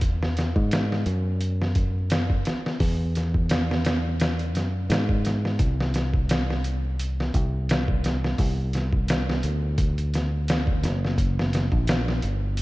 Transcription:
Already playing: fingered electric bass E2
0.01 kick, closed hi-hat
0.23 snare
0.37 snare, closed hi-hat
0.56 fingered electric bass G#2, kick
0.71 snare, closed hi-hat
0.92 snare
1.06 fingered electric bass F#2, closed hi-hat
1.41 closed hi-hat
1.62 snare
1.75 kick, closed hi-hat
2.10 snare, closed hi-hat
2.30 kick
2.45 snare, closed hi-hat
2.66 snare
2.80 fingered electric bass E2, kick, open hi-hat
3.15 snare, closed hi-hat
3.34 kick
3.49 snare, closed hi-hat
3.71 snare
3.85 snare, closed hi-hat
4.20 snare, closed hi-hat
4.39 closed hi-hat
4.55 fingered electric bass F#2, snare, closed hi-hat
4.90 fingered electric bass G#2, snare, closed hi-hat
5.09 kick
5.25 snare, closed hi-hat
5.45 snare
5.59 fingered electric bass C2, kick, closed hi-hat
5.80 snare
5.94 snare, closed hi-hat
6.14 kick
6.29 snare, closed hi-hat
6.50 snare
6.64 closed hi-hat
6.99 closed hi-hat
7.20 snare
7.34 fingered electric bass C2, kick, closed hi-hat
7.69 snare, closed hi-hat
7.88 kick
8.04 snare, closed hi-hat
8.24 snare
8.38 fingered electric bass C2, kick, open hi-hat
8.73 snare, closed hi-hat
8.93 kick
9.08 snare, closed hi-hat
9.29 snare
9.43 fingered electric bass D2, closed hi-hat
9.78 kick, closed hi-hat
9.98 closed hi-hat
10.14 snare, closed hi-hat
10.48 snare, closed hi-hat
10.67 kick
10.83 fingered electric bass F#1, snare, closed hi-hat
11.05 snare
11.18 kick, closed hi-hat
11.39 snare
11.53 snare, closed hi-hat
11.72 fingered electric bass A#1, kick
11.87 snare, closed hi-hat
12.08 snare
12.22 fingered electric bass G1, closed hi-hat
12.57 closed hi-hat

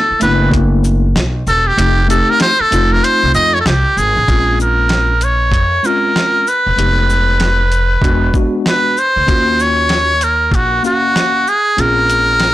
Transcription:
Already playing: muted trumpet A4
0.10 muted upright bass stroke
0.20 upright bass F#1, tine electric piano A3 B3 D4 E4, muted trumpet B4, closed hi-hat, shaker
0.52 kick, closed hi-hat
0.84 shaker
1.15 upright bass B1, snare, closed hi-hat
1.47 upright bass E1, muted trumpet A4, shaker
1.67 muted trumpet G4
1.77 upright bass F1, tine electric piano A3 C4 D#4 G4, closed hi-hat
2.08 tine electric piano A3 C4 D#4 G4, muted trumpet A4, closed hi-hat, shaker
2.30 muted trumpet A#4
2.40 muted trumpet C5, snare, closed hi-hat
2.60 muted trumpet A4, muted upright bass stroke
2.71 upright bass F1, tine electric piano A3 C4 D#4 F4, closed hi-hat, shaker
2.93 muted trumpet A#4
3.04 muted trumpet C5, closed hi-hat
3.23 upright bass C2
3.34 upright bass F2, muted trumpet D#5, shaker
3.54 muted trumpet C#5
3.61 muted trumpet A4
3.66 upright bass C2, muted trumpet G4, snare, closed hi-hat
3.97 upright bass G#1, muted trumpet G#4, shaker
4.16 upright bass A1
4.27 upright bass A#1, tine electric piano G#3 C4 C#4 F4, kick, closed hi-hat
4.60 muted trumpet A#4, shaker
4.89 snare, closed hi-hat
5.21 muted trumpet C#5, closed hi-hat, shaker
5.51 upright bass F2, kick, closed hi-hat
5.83 tine electric piano G#3 C4 C#4 F4, muted trumpet A#4, shaker
6.16 snare, closed hi-hat
6.47 muted trumpet B4, shaker
6.66 upright bass E1
6.76 upright bass F1, tine electric piano G#3 B3 D#4 G4, closed hi-hat
7.10 shaker
7.40 snare, closed hi-hat
7.72 closed hi-hat, shaker
8.02 upright bass E1, tine electric piano G#3 B3 D4 F#4, kick, closed hi-hat
8.33 tine electric piano G#3 B3 D4 F#4, kick, shaker
8.66 muted trumpet B4, snare, closed hi-hat
8.97 muted trumpet C5, shaker
9.16 upright bass D2
9.27 upright bass D#2, tine electric piano A#3 C#4 F4 F#4, kick, closed hi-hat
9.60 muted trumpet C#5, shaker
9.89 snare, closed hi-hat
10.21 muted trumpet A#4, closed hi-hat, shaker
10.51 upright bass A#1, muted trumpet F#4, kick, closed hi-hat
10.83 tine electric piano A#3 C#4 F#4 F5, muted trumpet F#4, shaker
11.16 snare, closed hi-hat
11.47 muted trumpet G#4, shaker
11.77 upright bass A#1, tine electric piano C4 C#4 F4 G#4, muted trumpet A#4, closed hi-hat
12.10 closed hi-hat, shaker
12.40 snare, closed hi-hat

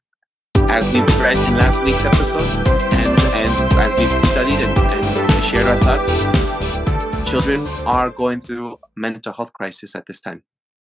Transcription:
0.55 analog synth bass G1, analog polysynth G3 D4 E4 B4, analog synth lead G4, string machine B4 E5 G5 D6, kick, closed hi-hat
0.68 closed hi-hat
0.81 analog synth bass G1, open hi-hat
0.94 analog synth bass G2, analog synth lead A4, closed hi-hat
1.08 analog synth bass G1, kick, snare, closed hi-hat
1.21 closed hi-hat
1.34 analog synth bass G1, analog synth lead G4, open hi-hat
1.47 analog synth bass G1, closed hi-hat
1.60 analog synth bass G1, kick, closed hi-hat
1.73 closed hi-hat
1.87 analog synth bass E1, analog polysynth G3 D4 E4 A4, open hi-hat
2.00 analog synth bass G1, closed hi-hat
2.13 analog synth bass D1, kick, snare, closed hi-hat
2.27 closed hi-hat
2.39 analog synth bass D1, analog polysynth G3 D4 E4 A4, open hi-hat
2.52 analog synth bass D1, closed hi-hat
2.66 analog synth bass C2, analog polysynth G3 C4 E4 C5, analog synth lead C5, string machine C5 E6, kick, closed hi-hat
2.79 closed hi-hat
2.91 analog synth bass C2, kick, open hi-hat
3.05 analog synth bass C2, analog synth lead D5, closed hi-hat
3.18 analog synth bass C2, kick, snare, closed hi-hat
3.31 closed hi-hat
3.44 analog synth bass C2, analog synth lead C5, open hi-hat
3.57 analog synth bass C2, closed hi-hat
3.70 analog synth bass C2, kick, closed hi-hat
3.84 closed hi-hat
3.97 analog synth bass C2, analog polysynth G3 C4 E4 A4, open hi-hat
4.10 analog synth bass C2, closed hi-hat
4.23 analog synth bass G1, kick, snare, closed hi-hat
4.36 closed hi-hat
4.50 analog synth bass G1, analog polysynth G3 C4 E4 A4, open hi-hat
4.63 analog synth bass G1, closed hi-hat
4.76 analog synth bass G1, analog polysynth G3 D4 E4 B4, analog synth lead G4, string machine B4 D6, kick, closed hi-hat
4.90 closed hi-hat
5.02 analog synth bass G1, open hi-hat
5.16 analog synth bass G2, analog synth lead A4, closed hi-hat
5.29 analog synth bass G1, kick, snare, closed hi-hat
5.43 closed hi-hat
5.55 analog synth bass G1, analog synth lead G4, open hi-hat
5.68 analog synth bass G1, closed hi-hat
5.81 analog synth bass G1, kick, closed hi-hat
5.94 closed hi-hat
6.08 analog synth bass E1, analog polysynth G3 D4 E4 A4, open hi-hat
6.21 analog synth bass G1, closed hi-hat
6.34 analog synth bass D1, kick, snare, closed hi-hat
6.48 closed hi-hat
6.60 analog synth bass D1, analog polysynth G3 D4 E4 A4, open hi-hat
6.74 analog synth bass D1, closed hi-hat
6.87 analog synth bass D2, analog polysynth G3 A3 D4 A4, string machine A4 D5, analog synth lead A4, kick, closed hi-hat
7.00 closed hi-hat
7.12 analog synth bass D2, kick, open hi-hat
7.26 analog synth bass D2, analog synth lead B4, closed hi-hat
7.39 analog synth bass D2, kick, snare, closed hi-hat
7.52 closed hi-hat
7.65 analog synth bass D2, analog synth lead C5, open hi-hat
7.78 analog synth bass D2, closed hi-hat
7.92 analog synth bass D2, kick, closed hi-hat
8.05 closed hi-hat
8.18 analog synth bass D2, open hi-hat
8.31 analog synth bass D2, closed hi-hat
8.44 analog synth bass D2, kick, snare, closed hi-hat
8.58 analog polysynth G3 A3 D4 B4, closed hi-hat
8.71 analog synth bass D2, open hi-hat
8.84 analog synth bass A1, closed hi-hat

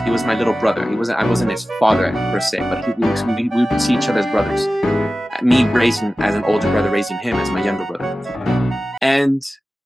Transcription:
Already playing: clarinet E5, bandoneon F#5 B5
0.06 upright bass F#1, upright piano F#1 F#2 D3 F#3 B3 F#4, string section B3 D4 F#4
0.30 clarinet D5
0.76 upright piano B1 B2 D3 F#3 B3 F#4, string section B3 D4 F#4, clarinet B4
1.21 upright bass B1, upright piano B1 B2 D3 F#3 B3 F#4, string section B3 D4 F#4, bandoneon B4 D5
1.46 bandoneon A#4 C#5
1.69 bandoneon B4 D5
1.90 upright bass F#1, upright piano F#1 F#2 D3 F#3 B3 F#4, string section B3 D4 F#4, bandoneon C#5 E5
2.13 upright piano B1 B2 D3 F#3 B3 F#4, upright bass B1, string section B3 D4 F#4, bandoneon D5 F#5
2.37 bandoneon E5 G5
2.58 upright bass F#1, upright piano F#1 F#2 D3 F#3 B3 F#4, string section B3 D4 F#4, bandoneon D5 F#5
2.82 bandoneon C#5 E5
3.02 upright piano G1 G2 D3 G3 B3 G4, upright bass G1, string section B3 D4 G4, bandoneon B4 D5
3.28 bandoneon D5 F#5
3.51 bandoneon D5 G5
3.70 upright bass D2, upright piano D2 D3 G3 B3 G4, string section B3 D4 G4
3.93 upright bass G1, upright piano G1 G2 D3 G3 B3 G4, string section B3 D4 G4, cello C#4
4.05 cello D4
4.38 upright bass D2, upright piano D2 D3 G3 B3 G4, string section B3 D4 G4
4.50 cello G4
4.83 upright bass G#1, upright piano G#1 G#2 E3 G#3 B3 G#4, string section B3 E4 G#4, bandoneon B4 E5
5.30 bandoneon G#5 B5
5.50 upright piano G#1 G#2 E3 G#3 B3 G#4, upright bass G#1, string section B3 E4 G#4, bandoneon E5 G#5
5.73 upright piano G#1 G#2 E3 G#3 B3 G#4, upright bass G#1, string section B3 E4 G#4, bandoneon G#5 B5
5.97 bandoneon F#5 A#5
6.17 upright bass G#1, upright piano G#1 G#2 E3 G#3 B3 G#4, string section B3 E4 G#4, bandoneon E5 G#5
6.42 bandoneon C#5 E5
6.47 upright piano D#2
6.52 upright piano E2
6.58 upright piano F2
6.63 upright bass F#1, upright piano F#2 C#3 F#3 A#3 F#4, string section A#3 C#4 F#4, bandoneon C#5 F#5
7.10 bandoneon F#5 A#5
7.31 upright bass C#2, upright piano C#2 C#3 F#3 A#3 F#4, string section A#3 C#4 F#4, bandoneon A#5 C#6
7.54 upright bass F#1, upright piano F#2 C#3 F#3 A#3 F#4, string section A#3 C#4 F#4, bandoneon F#5 B5
7.79 bandoneon F#5 A#5
7.99 upright piano C#2 C#3 F#3 A#3 F#4, upright bass C#2, string section A#3 C#4 F#4, bandoneon C#5 F#5
8.25 bandoneon C#5 E5
8.29 upright piano G#1, upright bass G#1
8.35 upright piano A1, upright bass A1
8.41 upright piano A#1, upright bass A#1
8.45 upright bass B1, upright piano B1 B2 D3 F#3 B3 F#4, string section B3 D4 F#4, bandoneon D5 F#5
8.71 bandoneon F#5 A#5
8.93 bandoneon F#5 B5

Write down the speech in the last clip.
He was my little brother. He wasn't I wasn't his father per se, but he we we, we would see each other as brothers. Uh, me raising as an older brother raising him as my younger brother. And